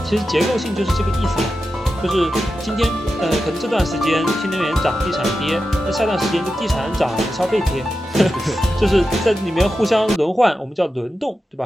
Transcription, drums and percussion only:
0.05 shaker soft
0.16 ride medium
0.16 shaker medium
0.40 snare loud
0.40 clap loud
0.40 ride medium
0.40 shaker medium
0.64 ride medium
0.64 shaker medium
0.77 shaker soft
0.89 kick loud
0.89 ride medium
0.89 shaker loud
1.01 shaker soft
1.13 kick medium
1.13 ride medium
1.13 shaker medium
1.26 snare soft
1.26 shaker soft
1.37 snare loud
1.37 clap loud
1.37 ride medium
1.37 shaker loud
1.50 shaker soft
1.62 ride medium
1.62 shaker medium
1.74 shaker soft
1.85 kick loud
1.85 ride medium
1.85 shaker loud
1.98 shaker soft
2.11 ride medium
2.11 shaker medium
2.22 shaker soft
2.34 snare loud
2.34 clap loud
2.34 ride medium
2.34 shaker loud
2.46 kick medium
2.46 shaker soft
2.58 ride medium
2.58 shaker medium
2.71 shaker soft
2.83 kick loud
2.83 ride medium
2.83 shaker loud
2.96 shaker soft
3.07 kick medium
3.07 snare soft
3.07 ride medium
3.07 shaker medium
3.20 snare soft
3.31 snare loud
3.31 clap loud
3.31 ride loud
3.31 shaker loud
3.54 clap medium
3.54 ride medium
3.54 shaker medium
3.67 shaker soft
3.79 kick loud
3.79 ride medium
3.79 shaker loud
3.92 shaker soft
4.03 ride medium
4.03 shaker medium
4.27 snare loud
4.27 clap medium
4.27 ride medium
4.27 shaker loud
4.52 ride medium
4.52 shaker medium
4.64 shaker soft
4.76 kick loud
4.76 ride loud
4.76 shaker loud
4.89 shaker soft
5.00 kick medium
5.00 snare soft
5.00 ride medium
5.00 shaker medium
5.24 snare loud
5.24 clap medium
5.24 ride medium
5.24 shaker loud
5.48 ride medium
5.48 shaker medium
5.61 shaker soft
5.72 kick loud
5.72 ride medium
5.72 shaker medium
5.85 shaker soft
5.97 ride medium
5.97 shaker medium
6.20 snare loud
6.20 clap loud
6.20 ride medium
6.20 shaker loud
6.45 ride medium
6.45 shaker medium
6.57 shaker soft
6.69 kick loud
6.69 ride medium
6.69 shaker loud
6.82 shaker soft
6.93 kick medium
6.93 ride medium
6.93 shaker medium
7.07 snare soft
7.17 snare loud
7.17 clap medium
7.17 ride medium
7.17 shaker loud
7.41 clap medium
7.41 ride medium
7.41 shaker medium
7.54 shaker soft
7.65 kick loud
7.65 ride loud
7.65 shaker loud
7.79 shaker soft
7.90 ride medium
7.90 shaker medium
8.14 snare loud
8.14 clap medium
8.14 ride medium
8.14 shaker loud
8.39 ride medium
8.39 shaker medium
8.51 shaker soft
8.62 kick loud
8.62 ride loud
8.62 shaker loud
8.74 shaker soft
8.86 kick medium
8.86 snare soft
8.86 ride medium
8.86 shaker medium
8.99 snare soft
8.99 shaker soft
9.11 snare loud
9.11 clap medium
9.11 ride medium
9.11 shaker loud
9.24 shaker soft
9.37 ride medium
9.49 shaker soft
9.60 kick loud
9.60 ride loud
9.60 shaker loud
9.73 shaker soft
9.84 ride medium
9.84 shaker medium
9.96 shaker soft
10.09 snare loud
10.09 clap medium
10.09 ride medium
10.09 shaker medium

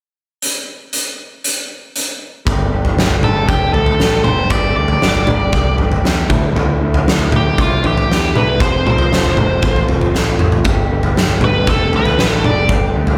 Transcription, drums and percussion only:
0.42 closed hi-hat soft
0.93 closed hi-hat soft
1.44 closed hi-hat soft
1.96 closed hi-hat soft
2.47 kick loud
2.47 floor tom medium
2.85 floor tom medium
2.99 snare medium
3.10 floor tom medium
3.23 floor tom medium
3.23 mid tom medium
3.49 kick medium
3.49 floor tom medium
3.74 floor tom medium
3.86 floor tom medium
4.00 snare medium
4.24 mid tom medium
4.50 kick loud
4.50 floor tom medium
4.88 floor tom medium
5.02 snare medium
5.15 floor tom medium
5.27 floor tom medium
5.27 mid tom medium
5.53 kick medium
5.53 floor tom medium
5.78 floor tom medium
5.92 floor tom medium
6.05 snare medium
6.30 kick medium
6.30 mid tom medium
6.56 floor tom medium
6.94 floor tom medium
7.08 snare medium
7.19 floor tom medium
7.32 floor tom medium
7.32 mid tom medium
7.58 kick medium
7.58 floor tom medium
7.84 floor tom medium
7.98 floor tom medium
8.11 snare medium
8.36 mid tom medium
8.60 kick loud
8.60 floor tom medium
8.87 mid tom medium
8.98 floor tom medium
9.13 snare medium
9.24 floor tom medium
9.37 floor tom medium
9.37 mid tom medium
9.62 kick medium
9.62 floor tom medium
9.76 floor tom medium
9.89 floor tom medium
10.01 floor tom medium
10.15 snare soft
10.39 mid tom medium
10.52 floor tom medium
10.65 kick loud
10.65 floor tom medium
11.03 floor tom medium
11.17 snare medium
11.28 floor tom medium
11.41 floor tom medium
11.41 mid tom medium
11.67 kick medium
11.67 floor tom medium
11.93 floor tom medium
12.05 floor tom medium
12.19 snare medium
12.44 mid tom medium
12.69 kick medium
12.69 floor tom medium
13.07 floor tom medium

